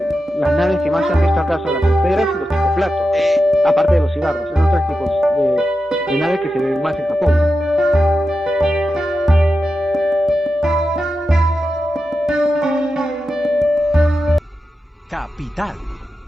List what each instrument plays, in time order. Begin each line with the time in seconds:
0.10 sitar D5, tabla ke
0.28 tabla te
0.45 sitar D4, tabla na, tabla ge
0.80 tabla te
0.98 sitar F4
1.14 sitar G4, tabla na, tabla ge
1.48 tabla te
1.66 sitar B4
1.82 sitar G4, tabla na, tabla ge
2.16 sitar F4, tabla te
2.50 sitar G4, tabla na, tabla ge
2.85 sitar D5
3.19 sitar D5, tabla te
3.37 tabla te
3.53 sitar D5, tabla ke
3.71 tabla te
3.88 sitar D5, tabla na, tabla ge
4.22 sitar F4
4.56 sitar G4, tabla tin, tabla ge
4.89 sitar D5, tabla na
5.06 tabla ke
5.23 sitar D5, tabla na
5.58 sitar B4
5.91 sitar B4, tabla te
6.07 sitar G4
6.25 tabla te
6.59 sitar D5, tabla te
6.76 tabla te
6.93 sitar D5, tabla ke
7.10 tabla te
7.26 sitar D4, tabla na, tabla ge
7.60 sitar D5
7.78 sitar F4
7.93 sitar G4, tabla na, tabla ge
8.27 sitar D5, tabla te
8.46 sitar B4
8.61 sitar G4 D5, tabla na, tabla ge
8.88 sitar G4
8.95 sitar F4 D5, tabla te
9.28 sitar G4, tabla na, tabla ge
9.62 sitar D5
9.95 sitar D5, tabla te
10.12 tabla te
10.28 sitar D5, tabla ke
10.46 tabla te
10.63 sitar E4, tabla na, tabla ge
10.96 sitar F4, tabla te
11.29 sitar E4, tabla tin, tabla ge
11.62 sitar D5
11.96 sitar D5, tabla te
12.12 tabla te
12.28 sitar D4, tabla ke
12.46 tabla te
12.55 sitar D4
12.62 sitar C4, tabla na
12.96 sitar B3
13.28 sitar D5, tabla te
13.45 tabla te
13.62 sitar D5, tabla ke
13.77 tabla te
13.94 sitar D4, tabla na, tabla ge
14.27 sitar D5, tabla ge